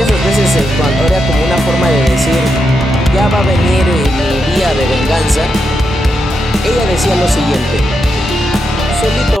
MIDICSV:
0, 0, Header, 1, 5, 480
1, 0, Start_track
1, 0, Key_signature, -1, "minor"
1, 0, Tempo, 496689
1, 86, Time_signature, 4, 2, 24, 8
1, 9050, End_track
2, 0, Start_track
2, 0, Title_t, "Lead electric guitar"
2, 0, Program_c, 0, 29
2, 94, Note_on_c, 0, 72, 92
2, 202, Note_off_c, 0, 72, 0
2, 215, Note_on_c, 0, 76, 100
2, 580, Note_off_c, 0, 76, 0
2, 585, Note_on_c, 0, 72, 82
2, 687, Note_off_c, 0, 72, 0
2, 691, Note_on_c, 0, 74, 93
2, 739, Note_off_c, 0, 74, 0
2, 814, Note_on_c, 0, 76, 94
2, 3407, Note_off_c, 0, 76, 0
2, 3923, Note_on_c, 0, 79, 94
2, 4038, Note_off_c, 0, 79, 0
2, 4048, Note_on_c, 0, 74, 84
2, 4165, Note_off_c, 0, 74, 0
2, 4165, Note_on_c, 0, 72, 82
2, 4279, Note_off_c, 0, 72, 0
2, 4283, Note_on_c, 0, 74, 77
2, 4398, Note_off_c, 0, 74, 0
2, 4410, Note_on_c, 0, 69, 76
2, 4512, Note_off_c, 0, 69, 0
2, 4516, Note_on_c, 0, 68, 77
2, 4636, Note_off_c, 0, 68, 0
2, 4636, Note_on_c, 0, 67, 87
2, 4757, Note_off_c, 0, 67, 0
2, 4757, Note_on_c, 0, 69, 88
2, 4862, Note_off_c, 0, 69, 0
2, 4873, Note_on_c, 0, 69, 98
2, 6281, Note_off_c, 0, 69, 0
2, 6808, Note_on_c, 0, 79, 100
2, 6924, Note_off_c, 0, 79, 0
2, 6924, Note_on_c, 0, 77, 85
2, 7050, Note_off_c, 0, 77, 0
2, 7050, Note_on_c, 0, 74, 75
2, 7152, Note_on_c, 0, 79, 90
2, 7164, Note_off_c, 0, 74, 0
2, 7275, Note_off_c, 0, 79, 0
2, 7282, Note_on_c, 0, 74, 77
2, 7401, Note_off_c, 0, 74, 0
2, 7408, Note_on_c, 0, 72, 87
2, 7530, Note_off_c, 0, 72, 0
2, 7530, Note_on_c, 0, 69, 83
2, 7645, Note_off_c, 0, 69, 0
2, 7652, Note_on_c, 0, 74, 89
2, 7760, Note_on_c, 0, 69, 88
2, 7766, Note_off_c, 0, 74, 0
2, 7902, Note_off_c, 0, 69, 0
2, 7902, Note_on_c, 0, 67, 81
2, 8018, Note_off_c, 0, 67, 0
2, 8018, Note_on_c, 0, 65, 102
2, 8246, Note_off_c, 0, 65, 0
2, 8493, Note_on_c, 0, 74, 92
2, 8593, Note_off_c, 0, 74, 0
2, 8597, Note_on_c, 0, 77, 89
2, 8742, Note_off_c, 0, 77, 0
2, 8742, Note_on_c, 0, 74, 92
2, 8860, Note_off_c, 0, 74, 0
2, 8860, Note_on_c, 0, 77, 88
2, 8971, Note_off_c, 0, 77, 0
2, 8977, Note_on_c, 0, 74, 85
2, 9050, Note_off_c, 0, 74, 0
2, 9050, End_track
3, 0, Start_track
3, 0, Title_t, "Distorted electric guitar"
3, 0, Program_c, 1, 30
3, 87, Note_on_c, 1, 48, 89
3, 106, Note_on_c, 1, 55, 96
3, 115, Note_on_c, 1, 60, 109
3, 1269, Note_off_c, 1, 48, 0
3, 1275, Note_off_c, 1, 60, 0
3, 1279, Note_off_c, 1, 55, 0
3, 1287, Note_on_c, 1, 60, 92
3, 1306, Note_on_c, 1, 55, 82
3, 1314, Note_on_c, 1, 48, 75
3, 1510, Note_off_c, 1, 60, 0
3, 1520, Note_off_c, 1, 55, 0
3, 1524, Note_off_c, 1, 48, 0
3, 1537, Note_on_c, 1, 48, 88
3, 1553, Note_on_c, 1, 55, 89
3, 1563, Note_on_c, 1, 60, 94
3, 1989, Note_off_c, 1, 48, 0
3, 2001, Note_on_c, 1, 48, 97
3, 2003, Note_off_c, 1, 55, 0
3, 2008, Note_off_c, 1, 60, 0
3, 2018, Note_on_c, 1, 55, 103
3, 2030, Note_on_c, 1, 60, 114
3, 3185, Note_off_c, 1, 48, 0
3, 3187, Note_off_c, 1, 60, 0
3, 3194, Note_off_c, 1, 55, 0
3, 3199, Note_on_c, 1, 60, 81
3, 3213, Note_on_c, 1, 55, 80
3, 3226, Note_on_c, 1, 48, 72
3, 3425, Note_off_c, 1, 60, 0
3, 3432, Note_off_c, 1, 55, 0
3, 3433, Note_off_c, 1, 48, 0
3, 3444, Note_on_c, 1, 48, 78
3, 3458, Note_on_c, 1, 55, 90
3, 3472, Note_on_c, 1, 60, 88
3, 3908, Note_off_c, 1, 48, 0
3, 3915, Note_off_c, 1, 55, 0
3, 3922, Note_off_c, 1, 60, 0
3, 3928, Note_on_c, 1, 38, 89
3, 3929, Note_on_c, 1, 45, 104
3, 3938, Note_on_c, 1, 50, 98
3, 4153, Note_off_c, 1, 45, 0
3, 4161, Note_off_c, 1, 38, 0
3, 4164, Note_on_c, 1, 45, 83
3, 4165, Note_on_c, 1, 38, 82
3, 4170, Note_off_c, 1, 50, 0
3, 4174, Note_on_c, 1, 50, 94
3, 4394, Note_off_c, 1, 38, 0
3, 4398, Note_off_c, 1, 45, 0
3, 4405, Note_off_c, 1, 50, 0
3, 4406, Note_on_c, 1, 38, 80
3, 4410, Note_on_c, 1, 45, 85
3, 4417, Note_on_c, 1, 50, 87
3, 4634, Note_off_c, 1, 38, 0
3, 4639, Note_off_c, 1, 45, 0
3, 4646, Note_on_c, 1, 38, 75
3, 4647, Note_off_c, 1, 50, 0
3, 4651, Note_on_c, 1, 45, 84
3, 4658, Note_on_c, 1, 50, 84
3, 4875, Note_off_c, 1, 38, 0
3, 4879, Note_off_c, 1, 45, 0
3, 4886, Note_off_c, 1, 50, 0
3, 4887, Note_on_c, 1, 38, 94
3, 4891, Note_on_c, 1, 45, 94
3, 4898, Note_on_c, 1, 50, 104
3, 5099, Note_off_c, 1, 38, 0
3, 5109, Note_off_c, 1, 45, 0
3, 5111, Note_on_c, 1, 38, 83
3, 5118, Note_off_c, 1, 50, 0
3, 5121, Note_on_c, 1, 45, 82
3, 5130, Note_on_c, 1, 50, 86
3, 5342, Note_off_c, 1, 38, 0
3, 5350, Note_off_c, 1, 45, 0
3, 5354, Note_on_c, 1, 38, 77
3, 5356, Note_off_c, 1, 50, 0
3, 5362, Note_on_c, 1, 45, 86
3, 5367, Note_on_c, 1, 50, 94
3, 5594, Note_off_c, 1, 38, 0
3, 5600, Note_off_c, 1, 50, 0
3, 5601, Note_off_c, 1, 45, 0
3, 5605, Note_on_c, 1, 38, 86
3, 5612, Note_on_c, 1, 45, 82
3, 5612, Note_on_c, 1, 50, 85
3, 5825, Note_off_c, 1, 38, 0
3, 5830, Note_off_c, 1, 45, 0
3, 5837, Note_on_c, 1, 38, 89
3, 5838, Note_off_c, 1, 50, 0
3, 5841, Note_on_c, 1, 45, 93
3, 5850, Note_on_c, 1, 50, 98
3, 6073, Note_off_c, 1, 38, 0
3, 6078, Note_off_c, 1, 45, 0
3, 6082, Note_off_c, 1, 50, 0
3, 6085, Note_on_c, 1, 38, 85
3, 6089, Note_on_c, 1, 45, 80
3, 6094, Note_on_c, 1, 50, 94
3, 6315, Note_off_c, 1, 38, 0
3, 6317, Note_off_c, 1, 45, 0
3, 6321, Note_off_c, 1, 50, 0
3, 6326, Note_on_c, 1, 38, 84
3, 6328, Note_on_c, 1, 45, 88
3, 6332, Note_on_c, 1, 50, 90
3, 6549, Note_off_c, 1, 38, 0
3, 6555, Note_off_c, 1, 45, 0
3, 6561, Note_off_c, 1, 50, 0
3, 6561, Note_on_c, 1, 38, 86
3, 6567, Note_on_c, 1, 45, 87
3, 6573, Note_on_c, 1, 50, 85
3, 6787, Note_off_c, 1, 38, 0
3, 6793, Note_off_c, 1, 45, 0
3, 6799, Note_on_c, 1, 38, 91
3, 6803, Note_off_c, 1, 50, 0
3, 6804, Note_on_c, 1, 45, 100
3, 6815, Note_on_c, 1, 50, 106
3, 7027, Note_off_c, 1, 38, 0
3, 7029, Note_off_c, 1, 45, 0
3, 7033, Note_off_c, 1, 50, 0
3, 7038, Note_on_c, 1, 38, 83
3, 7040, Note_on_c, 1, 45, 82
3, 7045, Note_on_c, 1, 50, 92
3, 7268, Note_off_c, 1, 38, 0
3, 7269, Note_off_c, 1, 45, 0
3, 7271, Note_off_c, 1, 50, 0
3, 7281, Note_on_c, 1, 41, 91
3, 7288, Note_on_c, 1, 48, 105
3, 7297, Note_on_c, 1, 53, 109
3, 7510, Note_off_c, 1, 41, 0
3, 7518, Note_off_c, 1, 48, 0
3, 7522, Note_on_c, 1, 41, 88
3, 7530, Note_on_c, 1, 48, 94
3, 7531, Note_off_c, 1, 53, 0
3, 7535, Note_on_c, 1, 53, 94
3, 7750, Note_off_c, 1, 41, 0
3, 7754, Note_off_c, 1, 48, 0
3, 7766, Note_on_c, 1, 38, 96
3, 7771, Note_on_c, 1, 45, 103
3, 7776, Note_off_c, 1, 53, 0
3, 7780, Note_on_c, 1, 50, 108
3, 7994, Note_off_c, 1, 38, 0
3, 8002, Note_off_c, 1, 45, 0
3, 8004, Note_off_c, 1, 50, 0
3, 8006, Note_on_c, 1, 38, 88
3, 8014, Note_on_c, 1, 45, 94
3, 8016, Note_on_c, 1, 50, 101
3, 8237, Note_off_c, 1, 38, 0
3, 8237, Note_off_c, 1, 45, 0
3, 8248, Note_on_c, 1, 45, 93
3, 8249, Note_off_c, 1, 50, 0
3, 8249, Note_on_c, 1, 38, 86
3, 8261, Note_on_c, 1, 50, 86
3, 8475, Note_off_c, 1, 38, 0
3, 8485, Note_off_c, 1, 45, 0
3, 8486, Note_on_c, 1, 38, 75
3, 8492, Note_off_c, 1, 50, 0
3, 8496, Note_on_c, 1, 45, 88
3, 8504, Note_on_c, 1, 50, 91
3, 8735, Note_off_c, 1, 38, 0
3, 8741, Note_off_c, 1, 45, 0
3, 8745, Note_off_c, 1, 50, 0
3, 8747, Note_on_c, 1, 38, 104
3, 8753, Note_on_c, 1, 45, 102
3, 8757, Note_on_c, 1, 50, 122
3, 8971, Note_off_c, 1, 38, 0
3, 8978, Note_off_c, 1, 45, 0
3, 8982, Note_on_c, 1, 38, 74
3, 8987, Note_off_c, 1, 50, 0
3, 8990, Note_on_c, 1, 45, 83
3, 8998, Note_on_c, 1, 50, 85
3, 9050, Note_off_c, 1, 38, 0
3, 9050, Note_off_c, 1, 45, 0
3, 9050, Note_off_c, 1, 50, 0
3, 9050, End_track
4, 0, Start_track
4, 0, Title_t, "Fingered electric bass"
4, 0, Program_c, 2, 33
4, 88, Note_on_c, 2, 36, 99
4, 307, Note_off_c, 2, 36, 0
4, 323, Note_on_c, 2, 36, 99
4, 544, Note_off_c, 2, 36, 0
4, 563, Note_on_c, 2, 31, 96
4, 783, Note_off_c, 2, 31, 0
4, 809, Note_on_c, 2, 33, 98
4, 1026, Note_off_c, 2, 33, 0
4, 1042, Note_on_c, 2, 36, 91
4, 1262, Note_off_c, 2, 36, 0
4, 1289, Note_on_c, 2, 36, 89
4, 1506, Note_off_c, 2, 36, 0
4, 1528, Note_on_c, 2, 36, 102
4, 1745, Note_off_c, 2, 36, 0
4, 1769, Note_on_c, 2, 36, 92
4, 1985, Note_off_c, 2, 36, 0
4, 2000, Note_on_c, 2, 36, 96
4, 2220, Note_off_c, 2, 36, 0
4, 2243, Note_on_c, 2, 36, 95
4, 2462, Note_off_c, 2, 36, 0
4, 2471, Note_on_c, 2, 36, 88
4, 2695, Note_off_c, 2, 36, 0
4, 2714, Note_on_c, 2, 36, 98
4, 2936, Note_off_c, 2, 36, 0
4, 2967, Note_on_c, 2, 36, 93
4, 3184, Note_off_c, 2, 36, 0
4, 3197, Note_on_c, 2, 36, 90
4, 3418, Note_off_c, 2, 36, 0
4, 3428, Note_on_c, 2, 33, 93
4, 3653, Note_off_c, 2, 33, 0
4, 3673, Note_on_c, 2, 36, 97
4, 3896, Note_off_c, 2, 36, 0
4, 3925, Note_on_c, 2, 26, 92
4, 4150, Note_off_c, 2, 26, 0
4, 4156, Note_on_c, 2, 26, 89
4, 4389, Note_off_c, 2, 26, 0
4, 4397, Note_on_c, 2, 26, 88
4, 4630, Note_off_c, 2, 26, 0
4, 4644, Note_on_c, 2, 26, 85
4, 4873, Note_off_c, 2, 26, 0
4, 4888, Note_on_c, 2, 31, 89
4, 5116, Note_off_c, 2, 31, 0
4, 5120, Note_on_c, 2, 26, 87
4, 5352, Note_off_c, 2, 26, 0
4, 5382, Note_on_c, 2, 26, 95
4, 5596, Note_off_c, 2, 26, 0
4, 5601, Note_on_c, 2, 26, 86
4, 5833, Note_off_c, 2, 26, 0
4, 5844, Note_on_c, 2, 26, 92
4, 6075, Note_off_c, 2, 26, 0
4, 6102, Note_on_c, 2, 26, 89
4, 6324, Note_off_c, 2, 26, 0
4, 6344, Note_on_c, 2, 26, 88
4, 6565, Note_off_c, 2, 26, 0
4, 6578, Note_on_c, 2, 26, 90
4, 6803, Note_off_c, 2, 26, 0
4, 6807, Note_on_c, 2, 33, 90
4, 7038, Note_off_c, 2, 33, 0
4, 7048, Note_on_c, 2, 33, 85
4, 7278, Note_off_c, 2, 33, 0
4, 7287, Note_on_c, 2, 29, 88
4, 7518, Note_off_c, 2, 29, 0
4, 7530, Note_on_c, 2, 36, 91
4, 7760, Note_off_c, 2, 36, 0
4, 7765, Note_on_c, 2, 26, 94
4, 7994, Note_off_c, 2, 26, 0
4, 8000, Note_on_c, 2, 26, 84
4, 8235, Note_off_c, 2, 26, 0
4, 8240, Note_on_c, 2, 26, 93
4, 8475, Note_off_c, 2, 26, 0
4, 8496, Note_on_c, 2, 26, 93
4, 8721, Note_off_c, 2, 26, 0
4, 8727, Note_on_c, 2, 31, 87
4, 8959, Note_off_c, 2, 31, 0
4, 8972, Note_on_c, 2, 26, 84
4, 9050, Note_off_c, 2, 26, 0
4, 9050, End_track
5, 0, Start_track
5, 0, Title_t, "Drums"
5, 82, Note_on_c, 9, 49, 88
5, 86, Note_on_c, 9, 36, 126
5, 179, Note_off_c, 9, 49, 0
5, 183, Note_off_c, 9, 36, 0
5, 328, Note_on_c, 9, 49, 68
5, 425, Note_off_c, 9, 49, 0
5, 452, Note_on_c, 9, 38, 36
5, 548, Note_off_c, 9, 38, 0
5, 567, Note_on_c, 9, 49, 91
5, 572, Note_on_c, 9, 38, 117
5, 664, Note_off_c, 9, 49, 0
5, 669, Note_off_c, 9, 38, 0
5, 812, Note_on_c, 9, 49, 62
5, 909, Note_off_c, 9, 49, 0
5, 1045, Note_on_c, 9, 36, 113
5, 1045, Note_on_c, 9, 49, 85
5, 1141, Note_off_c, 9, 36, 0
5, 1142, Note_off_c, 9, 49, 0
5, 1283, Note_on_c, 9, 36, 81
5, 1289, Note_on_c, 9, 49, 61
5, 1380, Note_off_c, 9, 36, 0
5, 1386, Note_off_c, 9, 49, 0
5, 1521, Note_on_c, 9, 49, 79
5, 1526, Note_on_c, 9, 38, 102
5, 1618, Note_off_c, 9, 49, 0
5, 1623, Note_off_c, 9, 38, 0
5, 1769, Note_on_c, 9, 49, 63
5, 1865, Note_off_c, 9, 49, 0
5, 2001, Note_on_c, 9, 36, 121
5, 2005, Note_on_c, 9, 38, 70
5, 2097, Note_off_c, 9, 36, 0
5, 2102, Note_off_c, 9, 38, 0
5, 2127, Note_on_c, 9, 38, 58
5, 2224, Note_off_c, 9, 38, 0
5, 2240, Note_on_c, 9, 38, 75
5, 2336, Note_off_c, 9, 38, 0
5, 2368, Note_on_c, 9, 38, 70
5, 2464, Note_off_c, 9, 38, 0
5, 2471, Note_on_c, 9, 48, 82
5, 2568, Note_off_c, 9, 48, 0
5, 2600, Note_on_c, 9, 48, 69
5, 2697, Note_off_c, 9, 48, 0
5, 2714, Note_on_c, 9, 48, 84
5, 2810, Note_off_c, 9, 48, 0
5, 2841, Note_on_c, 9, 47, 81
5, 2938, Note_off_c, 9, 47, 0
5, 2957, Note_on_c, 9, 47, 92
5, 2961, Note_on_c, 9, 36, 121
5, 3053, Note_off_c, 9, 47, 0
5, 3058, Note_off_c, 9, 36, 0
5, 3076, Note_on_c, 9, 47, 82
5, 3172, Note_off_c, 9, 47, 0
5, 3199, Note_on_c, 9, 45, 90
5, 3296, Note_off_c, 9, 45, 0
5, 3324, Note_on_c, 9, 45, 85
5, 3420, Note_off_c, 9, 45, 0
5, 3435, Note_on_c, 9, 45, 90
5, 3532, Note_off_c, 9, 45, 0
5, 3557, Note_on_c, 9, 43, 89
5, 3653, Note_off_c, 9, 43, 0
5, 3678, Note_on_c, 9, 43, 111
5, 3774, Note_off_c, 9, 43, 0
5, 3794, Note_on_c, 9, 43, 97
5, 3890, Note_off_c, 9, 43, 0
5, 3910, Note_on_c, 9, 49, 84
5, 3918, Note_on_c, 9, 36, 106
5, 4006, Note_off_c, 9, 49, 0
5, 4015, Note_off_c, 9, 36, 0
5, 4156, Note_on_c, 9, 49, 61
5, 4253, Note_off_c, 9, 49, 0
5, 4402, Note_on_c, 9, 49, 83
5, 4407, Note_on_c, 9, 38, 110
5, 4499, Note_off_c, 9, 49, 0
5, 4504, Note_off_c, 9, 38, 0
5, 4643, Note_on_c, 9, 49, 55
5, 4740, Note_off_c, 9, 49, 0
5, 4881, Note_on_c, 9, 49, 78
5, 4978, Note_off_c, 9, 49, 0
5, 5112, Note_on_c, 9, 49, 56
5, 5118, Note_on_c, 9, 36, 80
5, 5208, Note_off_c, 9, 49, 0
5, 5214, Note_off_c, 9, 36, 0
5, 5355, Note_on_c, 9, 49, 70
5, 5360, Note_on_c, 9, 38, 105
5, 5452, Note_off_c, 9, 49, 0
5, 5456, Note_off_c, 9, 38, 0
5, 5601, Note_on_c, 9, 36, 85
5, 5606, Note_on_c, 9, 49, 59
5, 5698, Note_off_c, 9, 36, 0
5, 5703, Note_off_c, 9, 49, 0
5, 5843, Note_on_c, 9, 36, 109
5, 5846, Note_on_c, 9, 49, 79
5, 5940, Note_off_c, 9, 36, 0
5, 5943, Note_off_c, 9, 49, 0
5, 6089, Note_on_c, 9, 49, 59
5, 6186, Note_off_c, 9, 49, 0
5, 6317, Note_on_c, 9, 49, 77
5, 6322, Note_on_c, 9, 38, 109
5, 6413, Note_off_c, 9, 49, 0
5, 6418, Note_off_c, 9, 38, 0
5, 6565, Note_on_c, 9, 49, 61
5, 6662, Note_off_c, 9, 49, 0
5, 6806, Note_on_c, 9, 49, 82
5, 6902, Note_off_c, 9, 49, 0
5, 7035, Note_on_c, 9, 49, 59
5, 7040, Note_on_c, 9, 36, 83
5, 7132, Note_off_c, 9, 49, 0
5, 7137, Note_off_c, 9, 36, 0
5, 7286, Note_on_c, 9, 49, 79
5, 7291, Note_on_c, 9, 38, 100
5, 7383, Note_off_c, 9, 49, 0
5, 7388, Note_off_c, 9, 38, 0
5, 7524, Note_on_c, 9, 49, 63
5, 7526, Note_on_c, 9, 36, 91
5, 7620, Note_off_c, 9, 49, 0
5, 7622, Note_off_c, 9, 36, 0
5, 7765, Note_on_c, 9, 36, 111
5, 7765, Note_on_c, 9, 49, 86
5, 7862, Note_off_c, 9, 36, 0
5, 7862, Note_off_c, 9, 49, 0
5, 8007, Note_on_c, 9, 49, 65
5, 8104, Note_off_c, 9, 49, 0
5, 8250, Note_on_c, 9, 49, 81
5, 8254, Note_on_c, 9, 38, 115
5, 8346, Note_off_c, 9, 49, 0
5, 8351, Note_off_c, 9, 38, 0
5, 8496, Note_on_c, 9, 49, 55
5, 8593, Note_off_c, 9, 49, 0
5, 8732, Note_on_c, 9, 49, 82
5, 8828, Note_off_c, 9, 49, 0
5, 8967, Note_on_c, 9, 36, 85
5, 8973, Note_on_c, 9, 49, 58
5, 9050, Note_off_c, 9, 36, 0
5, 9050, Note_off_c, 9, 49, 0
5, 9050, End_track
0, 0, End_of_file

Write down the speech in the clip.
esas veces, eh, cuando era como una forma de decir, ya va a venir eh, mi día de venganza, ella decía lo siguiente, solito